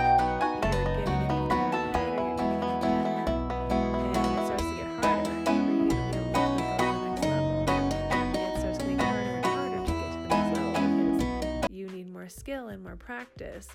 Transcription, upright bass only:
0, 0, Header, 1, 2, 480
1, 0, Start_track
1, 0, Key_signature, 4, "major"
1, 0, Tempo, 439883
1, 685, Time_signature, 3, 2, 24, 8
1, 12734, End_track
2, 0, Start_track
2, 0, Title_t, "Upright bass"
2, 0, Program_c, 0, 32
2, 0, Note_on_c, 0, 35, 107
2, 391, Note_off_c, 0, 35, 0
2, 689, Note_on_c, 0, 30, 94
2, 1070, Note_off_c, 0, 30, 0
2, 1162, Note_on_c, 0, 37, 87
2, 1572, Note_off_c, 0, 37, 0
2, 1639, Note_on_c, 0, 39, 96
2, 2050, Note_off_c, 0, 39, 0
2, 2124, Note_on_c, 0, 40, 100
2, 3272, Note_off_c, 0, 40, 0
2, 3565, Note_on_c, 0, 35, 95
2, 4714, Note_off_c, 0, 35, 0
2, 5006, Note_on_c, 0, 40, 91
2, 6155, Note_off_c, 0, 40, 0
2, 6447, Note_on_c, 0, 35, 101
2, 7596, Note_off_c, 0, 35, 0
2, 7894, Note_on_c, 0, 30, 91
2, 9040, Note_off_c, 0, 30, 0
2, 9332, Note_on_c, 0, 35, 92
2, 10478, Note_off_c, 0, 35, 0
2, 10771, Note_on_c, 0, 40, 100
2, 11916, Note_off_c, 0, 40, 0
2, 12207, Note_on_c, 0, 35, 91
2, 12734, Note_off_c, 0, 35, 0
2, 12734, End_track
0, 0, End_of_file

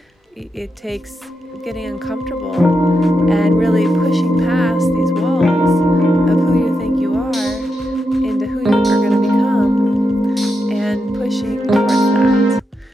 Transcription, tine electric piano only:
0, 0, Header, 1, 2, 480
1, 0, Start_track
1, 0, Key_signature, -3, "minor"
1, 0, Tempo, 759494
1, 315, Time_signature, 4, 2, 24, 8
1, 7961, End_track
2, 0, Start_track
2, 0, Title_t, "Tine electric piano"
2, 0, Program_c, 0, 4
2, 1628, Note_on_c, 0, 53, 66
2, 1643, Note_on_c, 0, 62, 64
2, 1660, Note_on_c, 0, 63, 64
2, 1673, Note_on_c, 0, 70, 76
2, 3399, Note_off_c, 0, 53, 0
2, 3407, Note_off_c, 0, 62, 0
2, 3415, Note_off_c, 0, 63, 0
2, 3416, Note_on_c, 0, 53, 72
2, 3422, Note_off_c, 0, 70, 0
2, 3430, Note_on_c, 0, 62, 72
2, 3445, Note_on_c, 0, 63, 70
2, 3461, Note_on_c, 0, 70, 84
2, 4133, Note_off_c, 0, 53, 0
2, 4140, Note_off_c, 0, 62, 0
2, 4148, Note_off_c, 0, 63, 0
2, 4155, Note_off_c, 0, 70, 0
2, 5469, Note_on_c, 0, 56, 75
2, 5491, Note_on_c, 0, 60, 64
2, 5513, Note_on_c, 0, 70, 83
2, 7240, Note_off_c, 0, 56, 0
2, 7251, Note_off_c, 0, 60, 0
2, 7262, Note_off_c, 0, 70, 0
2, 7387, Note_on_c, 0, 56, 81
2, 7411, Note_on_c, 0, 60, 75
2, 7432, Note_on_c, 0, 70, 93
2, 7961, Note_off_c, 0, 56, 0
2, 7961, Note_off_c, 0, 60, 0
2, 7961, Note_off_c, 0, 70, 0
2, 7961, End_track
0, 0, End_of_file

